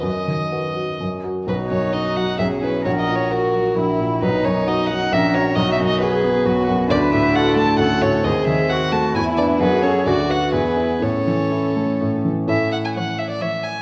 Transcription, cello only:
X:1
M:3/4
L:1/8
Q:1/4=132
K:B
V:1 name="Cello"
z6 | F4 G2 | A2 F2 E2 | D4 A2 |
F2 G2 F2 | [K:A] B2 A2 A2 | G2 F2 E2 | G2 F2 E2 |
C4- C z | z2 E,2 E,2 |]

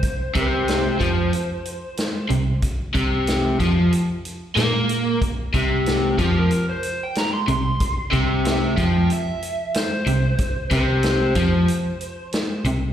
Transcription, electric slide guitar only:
X:1
M:4/4
L:1/16
Q:1/4=93
K:Cmix
V:1 name="Electric slide guitar"
c2 c12 z2 | z16 | z6 G B2 c2 g b c' c'2- | c'2 z2 e2 g2 e4 c4- |
c2 c12 z2 |]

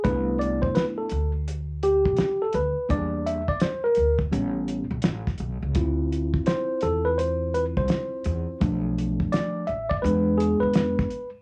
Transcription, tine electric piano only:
X:1
M:4/4
L:1/16
Q:"Swing 16ths" 1/4=84
K:C
V:1 name="Tine electric piano"
B2 d c B A2 z3 G3 A B2 | d2 e d c _B2 z8 z | z4 c2 A B c2 B c4- c- | c z3 d2 e d B2 ^G B4 z |]
V:2 name="Tine electric piano"
[A,B,DE]6 z8 z2 | [G,_B,D]2 z6 [G,=B,^C]2 z6 | [CEF]16 | [F,A,D]6 z2 [^G,B,D]6 z2 |]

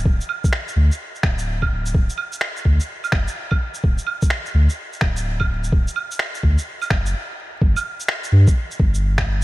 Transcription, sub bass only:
X:1
M:4/4
L:1/16
Q:"Swing 16ths" 1/4=127
K:Dphr
V:1 name="Sub bass" clef=bass
D,,,2 z4 D,,2 z2 D,,,4 D,,,2 | D,,,2 z4 D,,2 z2 ^F,,,2 z4 | D,,,2 z4 D,,2 z2 D,,,4 D,,,2 | D,,,2 z4 D,,2 z2 ^F,,,2 z4 |
G,,, z4 z G,, z3 G,,,4 G,,,2 |]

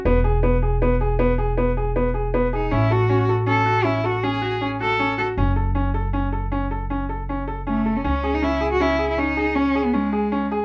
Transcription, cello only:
X:1
M:7/4
L:1/16
Q:1/4=158
K:C#m
V:1 name="Cello"
z24 z2 D2 | E2 F4 z2 A4 E2 F2 G4 z2 A4 A2 | z24 A,3 C | C3 D E3 F E3 E D4 C3 B, G,6 z2 |]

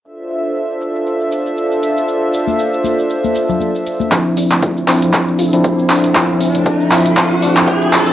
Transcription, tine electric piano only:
X:1
M:4/4
L:1/16
Q:"Swing 16ths" 1/4=118
K:Dm
V:1 name="Tine electric piano"
z16 | z16 | [F,CDE]6 [F,CDE]4- [F,CDE] [F,CDE]4- [F,CDE] | [F,CDE]6 [F,CDE]4- [F,CDE] [F,CDE]4- [F,CDE] |]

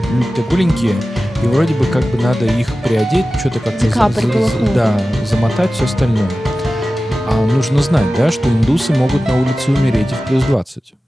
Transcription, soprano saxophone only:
X:1
M:4/4
L:1/16
Q:1/4=91
K:Gm
V:1 name="Soprano saxophone"
B2 B2 c2 d2 ^c2 A4 c d- | d d ^f2 f2 d2 z2 c4 d2 | d2 c2 B2 A6 A2 B2 | B2 B2 z2 d2 =e2 c2 d2 e2 |]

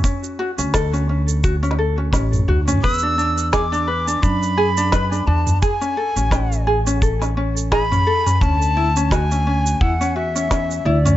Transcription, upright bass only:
X:1
M:4/4
L:1/16
Q:"Swing 16ths" 1/4=86
K:A
V:1 name="Upright bass" clef=bass
z3 D,,8- D,, A,,, z D,, z | E,,6- E,, z F,,4- F,, z E,, z | z3 A,,,8- A,,,2 z3 | D,,6- D,, z E,,4- E,, z D,, z |]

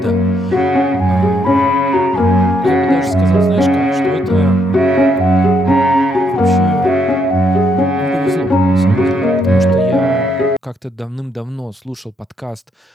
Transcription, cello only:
X:1
M:9/8
L:1/8
Q:3/8=85
K:F#mix
V:1 name="Cello" clef=bass
F,,2 C,2 F,,2 C,3 | F,,2 C,2 F,,2 C,3 | F,,2 C,2 F,,2 C,3 | F,,2 C,2 F,,2 C,3 |
F,,2 C,2 F,, z C,3 |]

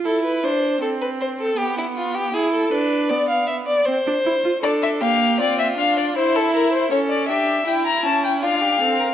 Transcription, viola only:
X:1
M:3/4
L:1/16
Q:1/4=79
K:Dm
V:1 name="Viola"
E2 D2 C4 =B,4 | E2 D2 =B,4 C D E F | D2 B,2 C2 D2 E4 | ^C2 D2 E2 C2 D2 =C2 |]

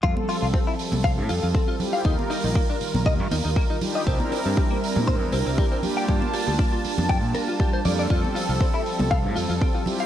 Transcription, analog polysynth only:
X:1
M:4/4
L:1/8
Q:"Swing 16ths" 1/4=119
K:F
V:1 name="Analog polysynth"
[F,G,CA]6- [F,G,CA] [G,CEFG] | [_E,G,FB]6- [E,G,FB] [G,D_EFG] | [G,CDEB]6- [G,CDEB] [G,B,DFG] | [G,B,DFa]6- [G,B,DFa] [G,B,DFA] |
[F,G,CA]6- [F,G,CA] [G,CEFG] |]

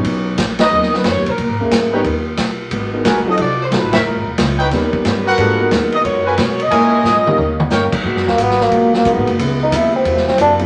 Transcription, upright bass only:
X:1
M:4/4
L:1/8
Q:"Swing" 1/4=180
K:G#m
V:1 name="Upright bass" clef=bass
B,,,2 A,,,2 D,,2 (3F,, D,, B,,, | (3A,, G,, E,, G,,2 D,,2 B,,,2 | G,,,2 A,,, z =C,,2 (3B,,, =A,,, =F,,, | (3A,,, G,,, E,,, C,,2 D,,2 =G,,2 |
G,,2 D,,2 F,,2 B,,2 | A,,2 G,,2 D,,2 =G,, z | (3G,, F,, D,, G,,,2 A,,,2 (3B,,, G,,, F,,, | C,,2 D,,2 E,,2 F,,2 |]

